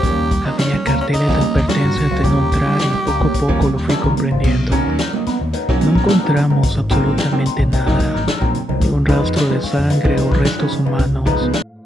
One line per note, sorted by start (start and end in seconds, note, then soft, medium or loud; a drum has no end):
0.00 0.38 D#2 loud
0.00 0.21 F3 medium
0.00 0.25 G3 medium
0.00 0.21 G3 medium
0.00 0.26 C#4 medium
0.00 0.26 F4 medium
0.00 0.47 G4 loud
0.00 kick loud
0.00 closed hi-hat medium
0.04 0.14 F#3 medium
0.04 0.21 A#3 medium
0.04 0.21 C#4 loud
0.04 0.26 A#4 medium
0.31 0.42 G3 medium
0.31 0.38 A#3 soft
0.31 0.38 C#4 soft
0.31 muted clean electric guitar stroke medium
0.31 kick medium
0.31 closed hi-hat medium
0.45 0.95 F3 medium
0.45 0.95 G3 medium
0.45 0.57 G3 medium
0.45 0.95 A#3 medium
0.45 0.58 C#4 soft
0.45 0.96 C#4 medium
0.45 0.60 D#4 loud
0.45 0.58 F4 medium
0.45 0.59 C5 medium
0.58 1.00 C#4 medium
0.58 muted clean electric guitar stroke soft
0.58 snare loud
0.58 closed hi-hat medium
0.58 muted conga soft
0.73 0.83 G3 medium
0.73 muted clean electric guitar stroke soft
0.73 muted fingered electric bass stroke soft
0.73 muted conga soft
0.73 high conga medium
0.86 0.98 C#2 medium
0.86 1.01 G3 soft
0.86 0.97 A#3 medium
0.86 1.01 C#4 medium
0.86 1.00 F4 medium
0.86 1.00 A#4 medium
0.86 snare soft
0.86 closed hi-hat medium
1.01 1.12 G3 soft
1.01 1.07 C#4 medium
1.01 1.13 C#4 medium
1.01 1.13 F4 medium
1.01 1.13 A#4 medium
1.13 1.70 D#4 loud
1.13 muted clean electric guitar stroke soft
1.13 muted fingered electric bass stroke medium
1.13 closed hi-hat medium
1.28 1.39 D#2 medium
1.28 1.44 F3 loud
1.28 1.44 G3 medium
1.28 1.40 G3 medium
1.28 1.44 A#3 medium
1.28 1.44 C#4 loud
1.28 1.40 C#4 medium
1.28 1.41 F4 medium
1.28 1.41 A#4 medium
1.28 kick medium
1.28 snare soft
1.28 muted conga soft
1.41 1.52 A#3 medium
1.41 muted clean electric guitar stroke soft
1.41 closed hi-hat medium
1.41 high conga medium
1.55 1.67 D#2 medium
1.55 1.62 A#3 soft
1.55 1.62 D#4 soft
1.55 muted clean electric guitar stroke soft
1.55 kick medium
1.55 snare soft
1.68 1.94 F3 medium
1.68 1.91 G3 medium
1.68 1.94 G3 medium
1.68 1.80 G3 medium
1.68 1.94 A#3 medium
1.68 1.91 C#4 medium
1.68 1.94 C#4 medium
1.68 1.91 F4 medium
1.68 2.25 F#4 loud
1.68 1.91 A#4 medium
1.68 snare loud
1.68 closed hi-hat loud
1.68 high conga medium
1.84 1.94 G2 medium
1.96 2.08 C2 medium
1.96 muted clean electric guitar stroke soft
1.96 closed hi-hat medium
1.96 low conga medium
2.10 2.22 C#2 medium
2.10 2.21 F#3 medium
2.10 2.23 G3 soft
2.10 2.17 A#3 soft
2.10 2.17 C#4 soft
2.10 2.23 C#4 medium
2.10 2.24 F4 medium
2.10 2.25 C5 medium
2.10 low conga medium
2.23 2.58 D#2 loud
2.23 2.41 F3 medium
2.23 2.41 G3 medium
2.23 2.46 G3 medium
2.23 2.35 G3 medium
2.23 2.41 A#3 medium
2.23 2.41 C#4 loud
2.23 2.46 C#4 medium
2.23 2.47 F4 medium
2.23 4.16 G4 loud
2.23 2.47 A#4 loud
2.23 kick loud
2.23 closed hi-hat medium
2.51 2.58 A#3 soft
2.51 2.59 C#4 soft
2.51 muted clean electric guitar stroke medium
2.51 kick medium
2.51 closed hi-hat medium
2.65 3.15 F3 medium
2.65 3.15 G3 medium
2.65 2.76 G3 medium
2.65 2.78 G3 soft
2.65 3.15 A#3 medium
2.65 2.78 C#4 medium
2.65 3.15 D#4 medium
2.65 2.78 F4 medium
2.65 2.80 C5 medium
2.79 2.90 F#3 medium
2.79 muted clean electric guitar stroke soft
2.79 snare loud
2.79 closed hi-hat medium
2.94 muted clean electric guitar stroke soft
2.94 muted fingered electric bass stroke soft
2.94 high conga medium
3.06 3.19 C#2 medium
3.06 3.22 G3 medium
3.06 3.21 C#4 medium
3.06 3.21 F4 medium
3.06 3.20 A#4 medium
3.06 closed hi-hat medium
3.21 3.34 G3 medium
3.21 3.31 A#3 medium
3.21 3.34 C#4 medium
3.21 3.35 F4 medium
3.21 3.35 A#4 medium
3.21 kick medium
3.33 muted fingered electric bass stroke medium
3.33 muted clean electric guitar stroke soft
3.33 kick medium
3.33 closed hi-hat medium
3.33 muted conga soft
3.48 3.60 D#2 medium
3.48 3.64 F3 loud
3.48 3.64 G3 loud
3.48 3.61 G3 medium
3.48 3.64 A#3 loud
3.48 3.64 C#4 loud
3.48 3.61 C#4 medium
3.48 3.61 F4 medium
3.48 3.62 A#4 medium
3.48 kick medium
3.61 3.72 G3 medium
3.61 muted clean electric guitar stroke soft
3.61 kick loud
3.61 closed hi-hat medium
3.61 high conga medium
3.75 3.87 D#2 medium
3.75 3.82 A#3 soft
3.75 3.82 D#4 soft
3.75 muted clean electric guitar stroke soft
3.75 snare soft
3.88 4.13 F3 medium
3.88 4.14 G3 medium
3.88 4.11 G3 medium
3.88 4.14 A#3 medium
3.88 4.14 C#4 medium
3.88 4.11 C#4 medium
3.88 4.12 F4 loud
3.88 4.12 A#4 loud
3.88 snare loud
3.88 closed hi-hat medium
3.88 muted conga soft
3.88 high conga medium
4.04 4.14 D#3 loud
4.04 kick medium
4.17 4.27 A#3 medium
4.17 muted clean electric guitar stroke soft
4.17 closed hi-hat medium
4.17 low conga medium
4.31 4.42 G#1 medium
4.31 4.48 G3 soft
4.31 4.37 A#3 soft
4.31 4.37 C#4 soft
4.31 4.48 C#4 medium
4.31 4.48 F4 medium
4.31 4.48 C5 medium
4.31 low conga medium
4.44 4.79 B1 loud
4.44 4.55 B3 medium
4.44 kick loud
4.44 crash medium
4.59 muted clean electric guitar stroke soft
4.71 4.96 D#3 loud
4.71 4.96 F#3 loud
4.71 4.93 F#3 medium
4.71 4.96 A#3 medium
4.71 4.82 A#3 medium
4.71 4.94 B3 loud
4.71 4.97 C#4 loud
4.71 4.94 D#4 loud
4.71 4.94 A#4 loud
4.71 kick loud
4.71 closed hi-hat medium
4.87 4.97 D#2 medium
4.98 5.21 F#3 medium
4.98 5.13 B3 medium
4.98 5.12 D#4 medium
4.98 5.12 A#4 medium
4.98 muted clean electric guitar stroke soft
4.98 snare loud
4.98 closed hi-hat medium
4.98 muted conga soft
5.13 5.21 D#3 medium
5.13 5.21 F#3 medium
5.13 5.23 A#3 medium
5.13 5.21 A#3 medium
5.13 5.21 D#4 loud
5.13 muted clean electric guitar stroke soft
5.13 muted conga soft
5.13 high conga medium
5.26 5.44 F#3 medium
5.26 5.33 A#3 soft
5.26 5.41 B3 medium
5.26 5.37 B3 medium
5.26 5.34 C#4 soft
5.26 5.40 D#4 medium
5.26 5.41 B4 medium
5.26 muted fingered electric bass stroke soft
5.26 snare soft
5.26 closed hi-hat medium
5.41 5.52 D#2 medium
5.41 muted clean electric guitar stroke soft
5.53 5.75 F#3 medium
5.53 5.61 A#3 soft
5.53 5.76 B3 medium
5.53 5.61 C#4 soft
5.53 5.76 D#4 medium
5.53 5.76 A#4 loud
5.53 closed hi-hat medium
5.53 muted conga soft
5.68 5.79 B1 loud
5.68 6.01 D#3 loud
5.68 6.01 F#3 loud
5.68 6.01 A#3 loud
5.68 6.02 C#4 loud
5.68 kick loud
5.68 snare soft
5.81 5.91 B3 medium
5.81 muted clean electric guitar stroke soft
5.81 closed hi-hat medium
5.81 high conga medium
5.95 6.06 A#1 medium
5.95 6.07 F#3 medium
5.95 6.07 B3 medium
5.95 6.08 D#4 medium
5.95 6.08 A#4 medium
5.95 kick medium
5.95 snare soft
6.08 6.30 F#3 medium
6.08 6.19 A#3 loud
6.08 6.30 B3 medium
6.08 6.31 D#4 loud
6.08 6.31 A#4 loud
6.08 snare loud
6.08 closed hi-hat medium
6.08 high conga medium
6.23 6.39 D#3 medium
6.23 6.39 F#3 medium
6.23 6.39 A#3 medium
6.23 6.39 C#4 medium
6.23 muted clean electric guitar stroke soft
6.23 muted conga soft
6.36 muted clean electric guitar stroke soft
6.36 closed hi-hat medium
6.36 low conga medium
6.50 6.67 F#3 medium
6.50 6.60 G#3 medium
6.50 6.56 A#3 soft
6.50 6.67 B3 medium
6.50 6.57 C#4 soft
6.50 6.67 D#4 medium
6.50 6.67 A#4 medium
6.50 low conga medium
6.63 6.98 G#1 loud
6.63 kick loud
6.63 closed hi-hat loud
6.63 muted conga soft
6.78 muted conga soft
6.90 7.15 D#3 loud
6.90 7.12 F#3 medium
6.90 7.15 F#3 loud
6.90 7.15 A#3 loud
6.90 7.15 C4 loud
6.90 7.13 C4 medium
6.90 7.13 D#4 loud
6.90 7.13 A#4 loud
6.90 kick loud
6.90 closed hi-hat medium
7.06 7.16 G#1 medium
7.17 7.40 F#3 medium
7.17 7.32 C4 medium
7.17 7.32 D#4 medium
7.17 7.31 A#4 medium
7.17 snare loud
7.17 closed hi-hat medium
7.17 muted conga soft
7.32 7.40 D#3 medium
7.32 7.40 F#3 medium
7.32 7.40 A#3 medium
7.32 7.40 C4 loud
7.32 muted clean electric guitar stroke soft
7.32 high conga medium
7.46 7.63 F#3 medium
7.46 7.52 A#3 soft
7.46 7.59 C4 medium
7.46 7.53 C4 soft
7.46 7.59 D#4 medium
7.46 7.59 C5 medium
7.46 muted fingered electric bass stroke soft
7.46 closed hi-hat medium
7.59 7.70 A#1 medium
7.59 muted clean electric guitar stroke soft
7.59 kick medium
7.72 7.94 F#3 medium
7.72 7.79 A#3 soft
7.72 7.80 C4 soft
7.72 7.95 C4 medium
7.72 7.95 D#4 medium
7.72 7.95 A#4 medium
7.72 kick medium
7.72 closed hi-hat medium
7.72 muted conga soft
7.86 7.98 F#1 medium
7.86 8.19 D#3 loud
7.86 8.19 F#3 loud
7.86 8.19 A#3 loud
7.86 8.19 D#4 loud
7.86 kick loud
7.86 snare soft
7.99 kick loud
7.99 closed hi-hat medium
7.99 high conga medium
8.14 8.26 G#1 medium
8.14 8.26 F#3 medium
8.14 8.26 C4 medium
8.14 8.27 D#4 medium
8.14 8.28 A#4 medium
8.14 snare soft
8.26 8.49 F#3 medium
8.26 8.49 C4 medium
8.26 8.50 D#4 medium
8.26 8.50 A#4 medium
8.26 muted fingered electric bass stroke soft
8.26 snare loud
8.26 closed hi-hat medium
8.26 high conga medium
8.41 8.52 A#1 medium
8.41 8.57 D#3 medium
8.41 8.57 F#3 medium
8.41 8.57 A#3 medium
8.41 8.57 C4 medium
8.41 kick medium
8.41 muted conga soft
8.55 muted clean electric guitar stroke soft
8.55 closed hi-hat medium
8.55 low conga medium
8.68 8.82 C2 medium
8.68 8.85 F#3 medium
8.68 8.75 A#3 soft
8.68 8.85 C4 medium
8.68 8.75 D#4 soft
8.68 8.85 D#4 medium
8.68 8.85 A#4 medium
8.68 low conga medium
8.81 9.16 C#2 loud
8.81 kick loud
8.81 closed hi-hat loud
8.81 muted conga soft
8.96 muted conga soft
9.08 9.33 D#3 loud
9.08 9.33 F3 loud
9.08 9.33 G#3 loud
9.08 9.31 G#3 medium
9.08 9.33 B3 loud
9.08 9.31 D#4 loud
9.08 9.31 F4 loud
9.08 9.31 B4 loud
9.08 kick medium
9.08 closed hi-hat medium
9.24 9.34 F2 medium
9.35 9.58 G#3 medium
9.35 9.50 D#4 medium
9.35 9.50 F4 medium
9.35 9.49 B4 medium
9.35 snare loud
9.35 closed hi-hat medium
9.35 muted conga soft
9.50 9.58 D#3 medium
9.50 9.58 F3 medium
9.50 9.58 G#3 medium
9.50 9.58 B3 loud
9.50 muted clean electric guitar stroke soft
9.50 high conga medium
9.63 9.70 G#3 soft
9.63 9.80 G#3 medium
9.63 9.70 B3 soft
9.63 9.77 D#4 medium
9.63 9.77 F4 medium
9.63 9.77 C#5 medium
9.63 muted fingered electric bass stroke soft
9.63 snare soft
9.63 open hi-hat medium
9.77 9.88 F2 loud
9.77 muted clean electric guitar stroke soft
9.90 10.12 G#3 medium
9.90 9.97 G#3 soft
9.90 9.97 C#4 soft
9.90 10.12 D#4 medium
9.90 10.13 F4 loud
9.90 10.13 B4 medium
9.90 closed hi-hat medium
9.90 muted conga soft
10.04 10.16 C#2 medium
10.04 10.37 D#3 loud
10.04 10.37 F3 loud
10.04 10.37 G#3 loud
10.04 10.37 B3 loud
10.04 kick loud
10.04 muted conga soft
10.17 muted clean electric guitar stroke soft
10.17 closed hi-hat medium
10.17 high conga medium
10.31 10.42 B1 medium
10.31 10.43 G#3 medium
10.31 10.44 D#4 medium
10.31 10.44 F4 medium
10.31 10.44 B4 medium
10.31 kick loud
10.31 snare soft
10.44 10.67 G#3 medium
10.44 10.67 D#4 medium
10.44 10.67 F4 medium
10.44 10.67 B4 medium
10.44 snare loud
10.44 closed hi-hat loud
10.44 high conga medium
10.59 10.75 D#3 medium
10.59 10.75 F3 medium
10.59 10.75 G#3 medium
10.59 10.75 C#4 loud
10.59 muted conga soft
10.71 muted clean electric guitar stroke soft
10.71 closed hi-hat medium
10.71 low conga medium
10.85 10.92 G#3 soft
10.85 11.03 G#3 medium
10.85 10.93 B3 soft
10.85 11.03 D#4 medium
10.85 11.03 F4 medium
10.85 11.02 B4 medium
10.85 low conga medium
10.99 11.33 C#2 loud
10.99 11.10 C#4 medium
10.99 kick loud
10.99 closed hi-hat medium
10.99 muted conga soft
11.25 11.51 D#3 loud
11.25 11.51 F3 loud
11.25 11.48 G#3 medium
11.25 11.51 G#3 loud
11.25 11.51 B3 loud
11.25 11.48 D#4 medium
11.25 11.48 F4 medium
11.25 11.49 B4 loud
11.25 muted clean electric guitar stroke soft
11.25 kick loud
11.25 closed hi-hat medium
11.41 11.52 C#2 medium
11.41 11.50 B3 medium
11.53 11.62 G#3 loud
11.53 11.62 G#3 medium
11.53 11.62 D#4 loud
11.53 11.62 F4 loud
11.53 11.62 B4 loud
11.53 snare loud
11.53 closed hi-hat medium
11.53 muted conga soft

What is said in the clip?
Había carteles de advertencias de no entrar y poco a poco lo fui comprendiendo. No encontramos absolutamente nada, ni un rastro de sangre o restos humanos.